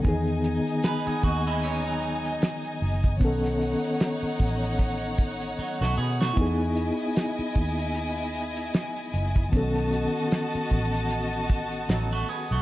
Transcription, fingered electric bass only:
X:1
M:4/4
L:1/16
Q:"Swing 16ths" 1/4=76
K:E
V:1 name="Fingered electric bass" clef=bass
E,,3 z3 D,,6 z2 F,,,2 | B,,,3 z3 A,,,6 z B,,, B,,2 | E,,3 z3 D,,6 z2 F,,,2 | B,,,3 z3 A,,,6 A,,,2 z B,,, |]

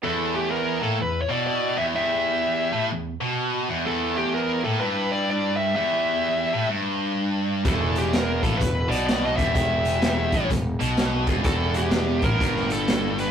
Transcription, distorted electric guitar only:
X:1
M:4/4
L:1/8
Q:"Swing" 1/4=126
K:Em
V:1 name="Distorted electric guitar" clef=bass
E,,3 A,, E,, B,,2 E,, | E,,3 A,, E,, B,,2 E,, | E,,3 A,, G,,4 | E,,3 A,, G,,4 |
E,,3 A,, E,, B,,2 E,, | E,,3 A,, E,, B,,2 E,, | E,,3 A,, G,,4 |]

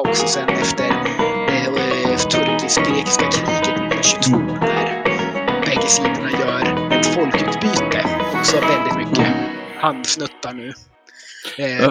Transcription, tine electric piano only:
X:1
M:4/4
L:1/16
Q:1/4=105
K:B
V:1 name="Tine electric piano" clef=bass
[E,G,A,F] z2 [E,G,A,F] z2 [B,,D,A,C] z3 [B,,D,A,C] z3 [B,,E,G,D]2 | [B,,E,G,D] z2 [B,,E,G,D] z2 [B,,E,G,D] z3 [B,,E,G,D] z3 [B,,E,G,D] z | [E,G,A,F] z2 [E,G,A,F] z2 [B,,D,A,C] z3 [B,,D,A,C] z3 [B,,E,G,D]2 | [B,,E,G,D] z2 [B,,E,G,D] z2 [B,,E,G,D] z3 [B,,E,G,D] z3 [B,,E,G,D]2 |
[B,,D,A,C]2 z12 z2 |]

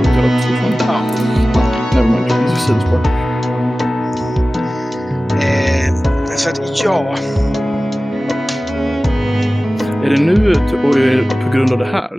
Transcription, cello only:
X:1
M:4/4
L:1/16
Q:1/4=80
K:C#m
V:1 name="Cello"
B,4 A,8 z4 | z16 | z4 F,2 G,4- G, B,3 C2 | B,3 A,3 G,2 B,6 z2 |]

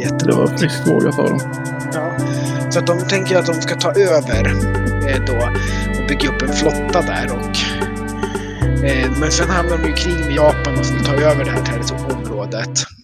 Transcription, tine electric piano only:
X:1
M:4/4
L:1/8
Q:"Swing 16ths" 1/4=112
K:Clyd
V:1 name="Tine electric piano"
[C,CDEd]8 | [C,CDEd]8 | [G,DFAB]8 | [G,DAdf]8 |
[C,CDEB]8 | [C,CDEd]8 |]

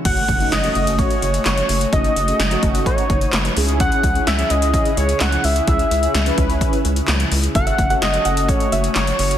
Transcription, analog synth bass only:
X:1
M:4/4
L:1/16
Q:1/4=128
K:F#dor
V:1 name="Analog synth bass" clef=bass
F,,,2 F,,,2 F,,,2 F,,,3 z F,,,2 F,,,2 F,,,2 | F,,,2 F,,,2 F,,,2 F,,,3 z F,,,2 F,,,2 C,,2- | C,,2 C,,2 C,,2 C,,3 z C,,2 C,,2 C,,2 | C,,2 C,,2 C,,2 C,,3 z C,,2 C,,2 C,,2 |
F,,,2 F,,,2 F,,,2 F,,,3 z F,,,2 F,,,2 F,,,2 |]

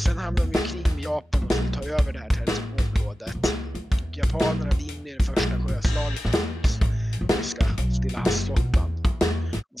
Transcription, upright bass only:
X:1
M:4/4
L:1/16
Q:"Swing" 1/4=124
K:A
V:1 name="Upright bass" clef=bass
A,,,2 E,,2 C,,2 E,,3 z D,, C,, B,,,2 C,,2 | D,,2 A,,,2 A,,,2 G,,,3 z F,,, E,,, C,,2 D,,2 | E,,2 B,,,2 B,,,2 E,,3 z D,, C,, B,,,2 G,,, z | A,,,2 z A,,, z2 A,,2 A,,,3 A,,, C,, z G,,, A,,, |
B,,,2 z B,,, F,,,2 B,,2 E,,2 E,2 E,,2 G,,,2 |]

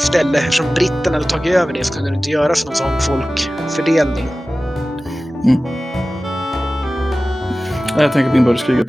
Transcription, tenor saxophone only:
X:1
M:5/4
L:1/8
Q:1/4=102
K:Edor
V:1 name="Tenor saxophone"
D B,3 A, G,2 z2 E- | E D3 C B,2 z2 C- | C A2 G F2 E3 D |]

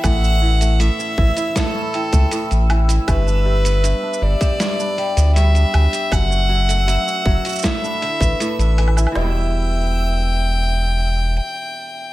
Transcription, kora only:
X:1
M:4/4
L:1/16
Q:1/4=79
K:Edor
V:1 name="Kora" clef=bass
A,, C E, A, A,, C E, E A,, C E, A, A,, C E, E | G,, D G, B, G,, D G, G G,, D G, B, G,, D G, G | F,, C F, A, F,, C F, F A,, D D, A, A,, D D, E | [B,,E,G,B,E]16 |]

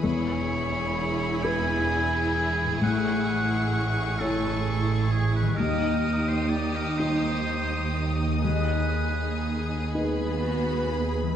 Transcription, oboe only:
X:1
M:6/8
L:1/16
Q:3/8=43
K:E
V:1 name="Oboe"
c6 g6 | f6 A4 G B | ^A3 =c =d A c4- c z | B6 z6 |]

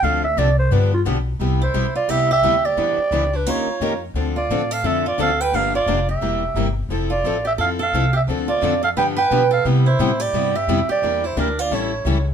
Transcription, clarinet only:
X:1
M:4/4
L:1/8
Q:"Swing" 1/4=175
K:C
V:1 name="Clarinet"
f e d c B F z2 | z c2 d e e2 d- | d3 B _d3 z | z d2 f e d f g |
f d2 e4 z | z d2 e f f2 e | z d2 f g g2 f | z c2 d2 e2 d- |
d c _B d ^c3 z |]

